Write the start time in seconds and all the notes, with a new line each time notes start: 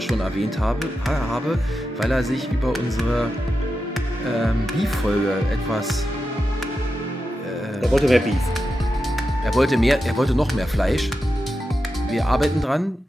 Already playing: F3 A3 F4, riser
0.09 D3 C4 D4, finger snap, kick, mid tom
0.33 F2 D4
0.47 D5
0.58 F2, kick
0.71 A4
0.82 A4, finger snap
0.96 kick
1.06 D4, finger snap, kick
1.30 D4
1.44 D5
1.54 kick, mid tom
1.68 A4, mid tom
1.78 A4
2.02 E3 G3 B3 D4 E4, finger snap, kick, mid tom
2.27 D4
2.41 D5
2.51 G2, kick
2.65 A4
2.75 A4, finger snap
2.89 kick
2.99 D4, finger snap, kick
3.13 E2
3.24 D4
3.38 D5, kick
3.48 kick, mid tom
3.62 A4
3.72 A4
3.96 D3 F3 G3 D4 F4, finger snap, kick, mid tom
4.20 D4
4.34 D5
4.44 D4, kick
4.69 G2 D4, finger snap
4.83 D5, kick
4.93 D4, finger snap, kick
5.17 D4
5.31 D5
5.41 D4, kick, mid tom
5.56 mid tom
5.66 D4
5.80 D5
5.90 C3 F3 A3 D4 E4, finger snap, kick, mid tom
6.14 D4
6.38 D4, kick
6.62 D4, finger snap
6.76 kick
7.83 D2 C3 F3 A3 D4 F4 F5, kick, tambourine, crash, downlifter
7.97 finger snap, tambourine
8.07 F2 D4, open hi-hat, tambourine
8.22 D5, tambourine
8.32 F2 A5, kick, mid tom, tambourine
8.46 A4, tambourine
8.55 D1 A4, finger snap, open hi-hat, tambourine
8.70 kick, tambourine
8.80 F4 G#5, kick, tambourine
8.94 D4 A5, tambourine
9.04 A1, open hi-hat, tambourine
9.18 D4, finger snap, tambourine
9.28 kick, tambourine
9.42 A4, tambourine
9.53 D2 A4, open hi-hat, tambourine
9.66 tambourine
9.77 D3 E3 G3 B3 E4 A5, kick, tambourine
9.82 G5
9.91 E4, finger snap, tambourine
10.01 E2, open hi-hat, tambourine
10.15 B3, tambourine
10.25 G2 D4, kick, mid tom, tambourine
10.40 tambourine
10.49 E1 A4, finger snap, open hi-hat, tambourine
10.63 B4, kick, tambourine
10.74 kick, tambourine
10.87 E2 G4, tambourine
10.98 B1 D4, open hi-hat, tambourine
11.11 B1, finger snap, kick, tambourine
11.21 D4 G5, kick, mid tom, tambourine
11.35 G4, tambourine
11.46 mid tom, open hi-hat, tambourine
11.60 B3, tambourine
11.70 G1 D3 F3 D4 F4 F5, kick, tambourine
11.84 finger snap, tambourine
11.94 B1 D4 G5, open hi-hat, tambourine
12.08 D5, tambourine
12.18 B1, kick, mid tom, tambourine
12.33 A4, tambourine
12.42 G2 A4, finger snap, open hi-hat, tambourine
12.57 kick, tambourine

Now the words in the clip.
schon erwähnt habe, ha- habe weil er sich über unsere ähm, Beef-Folge etwas, ähm, Er wollte mehr Beef. er wollte mehr, er wollte noch mehr Fleisch. Wir arbeiten dran,